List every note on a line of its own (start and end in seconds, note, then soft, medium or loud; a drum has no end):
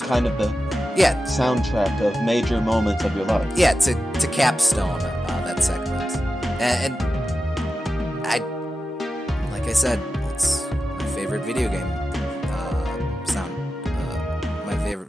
0.00 0.10 G#3 medium
0.00 0.10 A#3 medium
0.00 0.12 A#3 medium
0.00 0.10 C#4 medium
0.00 2.39 C#4 medium
0.00 0.10 G#4 loud
0.00 clap loud
0.14 0.25 C#2 loud
0.14 2.41 C#3 medium
0.14 2.41 G#3 medium
0.14 0.88 C#4 medium
0.14 0.88 D#4 medium
0.14 2.41 D#4 medium
0.14 0.88 G#4 medium
0.14 0.73 C#5 loud
0.14 kick loud
0.14 closed hi-hat medium
0.28 mid tom medium
0.43 0.54 C#2 loud
0.43 closed hi-hat medium
0.57 0.68 C#2 loud
0.71 0.82 C#2 loud
0.71 1.02 F5 loud
0.71 snare loud
0.71 closed hi-hat medium
1.00 1.11 C#3 medium
1.00 1.37 C#4 medium
1.00 1.37 D#4 medium
1.00 1.37 G4 medium
1.00 1.30 G5 loud
1.00 kick loud
1.00 closed hi-hat medium
1.00 cowbell medium
1.28 1.39 C#2 loud
1.28 1.85 G#5 loud
1.28 closed hi-hat medium
1.43 2.29 C#4 medium
1.43 2.29 D#4 medium
1.43 2.29 G#4 medium
1.57 1.68 C#2 medium
1.57 kick medium
1.57 closed hi-hat medium
1.57 mid tom loud
1.86 1.97 C#2 loud
1.86 2.45 G#5 loud
1.86 snare loud
1.86 closed hi-hat medium
2.14 2.25 C#3 loud
2.14 closed hi-hat medium
2.14 cowbell medium
2.43 2.54 D#2 loud
2.43 4.69 D#3 medium
2.43 4.69 A#3 medium
2.43 3.17 D#4 medium
2.43 6.96 F4 medium
2.43 3.17 F4 medium
2.43 3.17 G4 medium
2.43 4.69 G4 medium
2.43 2.71 F5 loud
2.43 kick loud
2.43 closed hi-hat medium
2.57 mid tom medium
2.72 2.82 D#2 loud
2.72 3.25 F5 medium
2.72 closed hi-hat medium
2.86 2.97 D#2 loud
3.00 3.11 D#2 loud
3.00 snare loud
3.00 closed hi-hat medium
3.29 3.40 D#3 loud
3.29 4.27 D#4 medium
3.29 4.27 F4 medium
3.29 4.27 G4 medium
3.29 kick medium
3.29 closed hi-hat medium
3.29 cowbell medium
3.57 3.68 D#2 loud
3.57 kick medium
3.57 closed hi-hat medium
3.86 3.97 D#2 loud
3.86 closed hi-hat medium
3.86 mid tom medium
4.14 4.25 D#2 loud
4.14 4.68 C#5 loud
4.14 snare loud
4.14 closed hi-hat medium
4.43 4.54 D#3 loud
4.43 4.68 D#4 medium
4.43 4.68 F4 medium
4.43 4.68 A#4 medium
4.43 closed hi-hat medium
4.43 cowbell medium
4.72 4.82 F1 loud
4.72 6.98 G#3 medium
4.72 5.45 C4 medium
4.72 6.98 C4 medium
4.72 5.45 F4 medium
4.72 5.45 G#4 medium
4.72 5.31 D#5 loud
4.72 kick loud
4.72 closed hi-hat medium
4.86 mid tom medium
5.00 5.11 F1 loud
5.00 closed hi-hat medium
5.14 5.25 F1 loud
5.28 5.39 F1 loud
5.28 5.59 F5 loud
5.28 snare loud
5.28 closed hi-hat medium
5.57 5.68 F2 loud
5.57 5.94 C4 medium
5.57 5.94 F4 medium
5.57 5.94 G#4 medium
5.57 5.86 D#5 loud
5.57 kick medium
5.57 closed hi-hat medium
5.57 cowbell medium
5.86 5.97 F1 loud
5.86 7.02 F5 loud
5.86 closed hi-hat medium
6.00 6.86 C4 medium
6.00 6.86 F4 medium
6.00 6.86 G#4 medium
6.14 6.25 F1 loud
6.14 kick medium
6.14 closed hi-hat medium
6.14 mid tom medium
6.43 6.54 F1 loud
6.43 snare loud
6.43 closed hi-hat medium
6.71 6.82 F2 medium
6.71 closed hi-hat medium
6.71 cowbell medium
7.00 7.11 D#2 loud
7.00 9.26 D#3 medium
7.00 7.74 A#3 medium
7.00 7.74 D#4 medium
7.00 9.26 D#4 medium
7.00 7.74 G4 medium
7.00 9.26 G4 medium
7.00 9.26 A#4 medium
7.00 8.72 D#5 loud
7.00 kick loud
7.00 closed hi-hat medium
7.14 mid tom medium
7.28 7.40 D#2 loud
7.28 closed hi-hat medium
7.43 7.54 D#2 medium
7.57 7.68 D#2 loud
7.57 snare loud
7.57 closed hi-hat medium
7.86 7.97 D#3 loud
7.86 8.84 A#3 medium
7.86 8.84 D#4 medium
7.86 8.84 G4 loud
7.86 kick loud
7.86 closed hi-hat medium
7.86 cowbell medium
8.00 mid tom medium
9.00 9.25 A#3 medium
9.00 9.25 D#4 medium
9.00 9.25 G4 loud
9.28 9.40 C#2 loud
9.28 13.82 C#3 medium
9.28 10.02 C#4 medium
9.28 13.82 C#4 medium
9.28 10.02 D#4 medium
9.28 11.55 D#4 medium
9.28 10.02 F4 loud
9.28 13.82 F4 medium
9.28 kick loud
9.43 mid tom medium
9.57 9.68 C#2 loud
9.57 10.11 C#5 medium
9.72 9.82 C#2 medium
9.86 9.97 C#2 medium
9.86 snare loud
10.14 10.25 C#3 loud
10.14 10.39 C#4 medium
10.14 10.39 D#4 medium
10.14 10.39 G4 medium
10.14 11.30 C#5 loud
10.14 kick medium
10.43 10.54 C#2 loud
10.43 11.41 C#4 medium
10.43 11.41 D#4 medium
10.43 11.41 F4 medium
10.71 10.82 C#2 medium
10.71 kick medium
10.71 mid tom medium
11.00 11.11 C#2 loud
11.00 snare loud
11.29 11.40 C#3 loud
11.29 11.59 D#5 loud
11.57 11.68 C#2 loud
11.57 12.31 A#3 medium
11.57 12.31 C#4 medium
11.57 12.31 F4 medium
11.57 14.92 A#4 medium
11.57 12.17 F5 loud
11.57 kick loud
11.71 mid tom medium
11.86 11.97 C#2 loud
12.00 12.11 C#2 loud
12.14 12.25 C#2 loud
12.14 12.45 C#5 loud
12.14 snare loud
12.43 12.54 C#3 loud
12.43 12.80 A#3 medium
12.43 12.80 C#4 medium
12.43 12.80 D#4 medium
12.43 12.64 C5 medium
12.43 kick medium
12.64 12.73 C5 medium
12.72 12.83 C#2 loud
12.72 13.57 A#4 medium
12.72 kick medium
12.85 13.72 A#3 medium
12.85 13.72 C#4 medium
12.85 13.72 F4 medium
13.00 13.11 C#2 loud
13.00 mid tom medium
13.28 13.39 C#2 loud
13.28 snare loud
13.57 13.68 C#3 medium
13.85 13.97 D#2 loud
13.85 14.92 D#3 medium
13.85 14.60 A#3 medium
13.85 14.60 D#4 medium
13.85 14.92 D#4 medium
13.85 14.60 G#4 loud
13.85 14.92 G#4 medium
13.85 kick loud
14.00 mid tom medium
14.14 14.25 D#2 loud
14.14 14.67 D#5 medium
14.28 14.39 D#2 loud
14.43 14.54 D#2 loud
14.43 snare loud
14.71 14.82 D#3 medium
14.71 14.92 A#3 medium
14.71 14.92 D#4 medium
14.71 14.92 G#4 medium
14.71 14.92 D#5 loud
14.71 kick medium